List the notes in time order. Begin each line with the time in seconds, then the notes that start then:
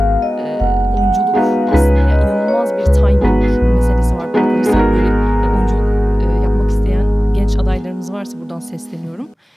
Already playing: G#1 G#3 B3 D#4 F#4 A#4 F5
0.22 D#5
0.60 F#1 F#5
0.97 F#5
1.33 G#3 B3 D#4 F#4 B4 F5
1.71 C#2 G#3 C#4 D#4 F4 B4
2.11 D#5
2.48 C#5
2.86 C#2 B4
3.21 G#1 G#3 B3 D#4 F#4 B4
3.61 A#1
4.34 G#3 B3 D#4 F#4 B4
4.66 G#3 B3
4.72 G#1 D#4 F#4 G#4
4.79 A#4